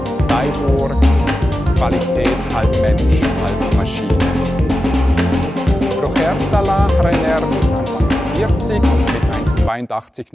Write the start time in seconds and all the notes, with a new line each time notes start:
Already playing: G3 D4 F4 A#4
0.05 A#3, closed hi-hat
0.19 G1 D4, kick, closed hi-hat
0.30 snare, clap, closed hi-hat
0.43 snare, closed hi-hat
0.54 G1, closed hi-hat
0.68 F3, kick, closed hi-hat
0.79 A#3, closed hi-hat
0.93 D2, closed hi-hat
1.02 snare, closed hi-hat
1.17 G1, snare, closed hi-hat
1.27 snare, clap, closed hi-hat
1.42 G1 G3, kick, closed hi-hat
1.52 D4, closed hi-hat
1.66 F4, kick, closed hi-hat
1.76 F1 F3 C4 G4 A4, kick, closed hi-hat
1.91 F3, snare, closed hi-hat
2.01 C5, closed hi-hat
2.15 F1 D#3, closed hi-hat
2.25 snare, clap, closed hi-hat
2.39 snare, closed hi-hat
2.50 F1, snare, closed hi-hat
2.63 F3 C5, kick, closed hi-hat
2.73 C5, closed hi-hat
2.88 C2, kick, closed hi-hat
2.98 D#3, closed hi-hat
3.12 F1, kick, closed hi-hat
3.22 A3, snare, clap, closed hi-hat
3.37 F1, snare, closed hi-hat
3.47 closed hi-hat
3.60 F3, snare, closed hi-hat
3.72 F1 A3 F4, kick, closed hi-hat
3.86 closed hi-hat
3.96 A3, closed hi-hat
4.10 F1 C4 A4, kick, closed hi-hat
4.21 snare, clap, closed hi-hat
4.35 snare, closed hi-hat
4.45 F1, closed hi-hat
4.59 D#3, kick, closed hi-hat
4.70 A3, snare, closed hi-hat
4.83 C2, snare, closed hi-hat
4.93 snare, closed hi-hat
5.08 F2, snare, closed hi-hat
5.18 A3, snare, clap, closed hi-hat
5.32 F1 C4, snare, closed hi-hat
5.42 D#3, snare, closed hi-hat
5.56 C4, snare, closed hi-hat
5.67 G1 G3 D4 A#4, kick, closed hi-hat
5.81 G3, snare, closed hi-hat
5.91 C5, closed hi-hat
6.05 G1 F3, closed hi-hat
6.16 snare, clap, closed hi-hat
6.30 snare, closed hi-hat
6.40 G1, snare, closed hi-hat
6.53 G3, kick, closed hi-hat
6.65 closed hi-hat
6.78 D2, kick, closed hi-hat
6.89 F3 C5, closed hi-hat
7.03 G1 C5, kick, closed hi-hat
7.12 A#3, snare, clap, closed hi-hat
7.27 G1, snare, closed hi-hat
7.37 closed hi-hat
7.51 G3, snare, closed hi-hat
7.62 G1 C4, kick, closed hi-hat
7.76 closed hi-hat
7.86 A#3, closed hi-hat
8.00 G1 D4, kick, closed hi-hat
8.11 snare, clap, closed hi-hat
8.25 snare, closed hi-hat
8.35 G1, closed hi-hat
8.49 F3, kick, closed hi-hat
8.60 A#3, closed hi-hat
8.73 D2, closed hi-hat
8.83 snare, closed hi-hat
8.98 G1, snare, closed hi-hat
9.08 snare, clap, closed hi-hat
9.22 G1 G3, kick, closed hi-hat
9.33 D4, closed hi-hat
9.47 F4, kick, closed hi-hat
9.57 F1 F3 C4 G4 A4, kick, closed hi-hat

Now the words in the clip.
Cyborg-Qualität, halb Mensch, halb Maschine. Roger Salah Rainer ist anfangs 40 und mit 1,82